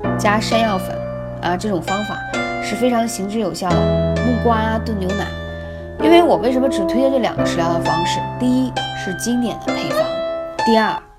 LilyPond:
<<
  \new Staff \with { instrumentName = "Steel-string acoustic guitar" } { \time 4/4 \key e \phrygian \tempo 4 = 66 r8 d''4. g''8 f''4. | e''8 d''4 d''2 r8 | r8 a''4 g''4 f''16 e''8. a''8 | }
  \new Staff \with { instrumentName = "French horn" } { \time 4/4 \key e \phrygian gis'16 r2. r8. | r2 r8 a'16 gis'16 e'4~ | e'16 r2. r8. | }
  \new Staff \with { instrumentName = "Felt piano" } { \time 4/4 \key e \phrygian <b f' d''>4. r4 <b f' d''>4 r8 | <gis e' d''>4. r4 <gis e' d''>4 r8 | <c' e' d''>4. r4 <c' e' d''>4 r8 | }
  \new Staff \with { instrumentName = "Felt piano" } { \clef bass \time 4/4 \key e \phrygian <b,, b,>1 | <e, e>1 | <c, c>1 | }
  \new Staff \with { instrumentName = "Fretless electric bass" } { \clef bass \time 4/4 \key e \phrygian b,,1 | e,1 | c,1 | }
>>